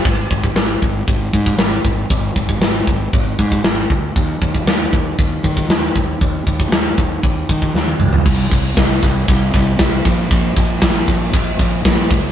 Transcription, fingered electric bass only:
X:1
M:4/4
L:1/8
Q:1/4=117
K:Ablyd
V:1 name="Fingered electric bass" clef=bass
A,,, A,,, A,,, A,,, A,,, A,, A,,, A,,, | A,,, A,,, A,,, A,,, A,,, A,, A,,, D,, | E,, E,, E,, E,, E,, E, E,, E,, | E,, E,, E,, E,, E,, E, E,, _D,, |
C,, C,, C,, C,, C,, C,, C,, B,,, | B,,, B,,, B,,, B,,, B,,, B,,, B,,, D,, |]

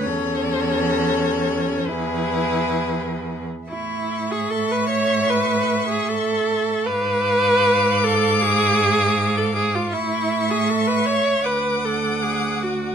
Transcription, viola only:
X:1
M:4/4
L:1/16
Q:1/4=76
K:A
V:1 name="Viola"
C8 E6- E z | E3 G A B c2 B3 G A4 | B6 A2 G4- G A G ^E | E3 G A B c2 B2 A2 G2 F2 |]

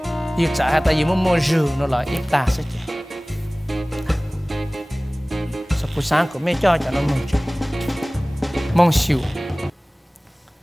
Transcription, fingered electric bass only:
X:1
M:4/4
L:1/16
Q:"Swing 16ths" 1/4=74
K:Bbdor
V:1 name="Fingered electric bass" clef=bass
B,,,2 C,,2 B,,, A,,, B,,, z D,,2 C,, z B,,,2 z2 | A,,,2 B,,,2 A,,, G,,, A,,, z C,,2 B,,, z A,,,2 z2 | B,,,2 C,,2 B,,, A,,, B,,, z D,,2 C,, z B,,,2 z2 |]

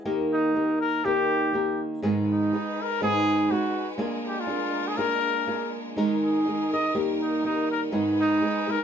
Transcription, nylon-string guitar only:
X:1
M:2/4
L:1/8
Q:"Swing" 1/4=122
K:G#m
V:1 name="Nylon-string guitar"
[D,A,D=GA]2 [A,DGA]2 | [D,A,D=GA]2 [A,DGA]2 | [G,,D,G,B,DG]2 [G,B,DG]2 | [G,,D,G,B,DG]2 [G,B,DG]2 |
[A,=D^EG]2 [A,DEG]2 | [A,=D^EG]2 [A,DEG]2 | [D,G,DGA]2 [G,DGA] [DGA] | [D,A,D=GA]2 [A,DGA]2 |
[G,,D,G,B,DG]2 [G,B,DG] [G,B,DG] |]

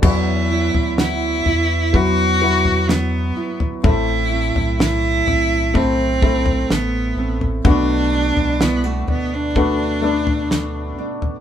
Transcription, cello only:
X:1
M:4/4
L:1/16
Q:1/4=63
K:Ador
V:1 name="Cello"
E4 E4 F4 B,3 z | E4 E4 C4 B,3 z | D4 B, A, B, D6- D z2 |]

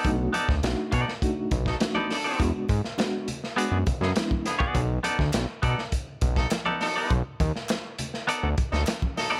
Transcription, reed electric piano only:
X:1
M:4/4
L:1/8
Q:1/4=102
K:E
V:1 name="Reed electric piano"
[A,=D^DF] z [A,=D^DF] z [A,=D^DF] z [A,=D^DF] z | [G,B,=DF] z [G,B,DF] z [G,B,DF] z [G,B,DE] z | z8 | z8 |]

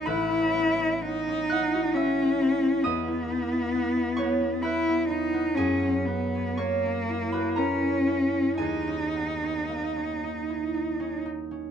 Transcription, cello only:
X:1
M:3/4
L:1/8
Q:1/4=61
K:D#phr
V:1 name="Cello"
E2 D2 C2 | B,4 E D | C B, A,2 C2 | D4- D z |]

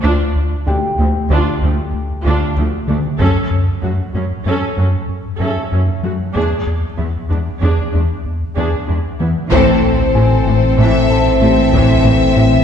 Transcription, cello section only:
X:1
M:5/4
L:1/8
Q:1/4=95
K:Ephr
V:1 name="Cello section" clef=bass
D,, z D,, D,, D,, D,, z D,, D,, D,, | ^F,, z F,, F,, F,, F,, z F,, F,, F,, | E,, z E,, E,, E,, E,, z E,, E,, E,, | [K:Am] A,, A,, A,, A,, A,, z A,, A,, A,, A,, |]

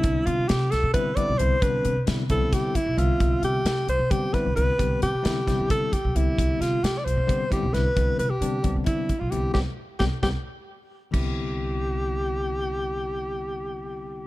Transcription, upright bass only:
X:1
M:7/8
L:1/16
Q:1/4=132
K:C
V:1 name="Upright bass" clef=bass
C,, z C, z C,2 C,, C,2 z2 B,,, C,, z | C,, z C, z C,2 C,, C,2 z2 B,,, C,, z | C,, z C, z C,2 C,, C,2 z2 B,,, C,, z | C,, z C, z C,2 C,, C,2 z2 B,,, C,, z |
C,, z C, z C,2 C,, C,2 z2 B,,, C,, z | C,, z C, z C,2 C,, C,2 z2 B,,, C,, z | C,, z3 C,, z C,, z6 z | C,,12- C,,2- |
C,,12- C,,2 |]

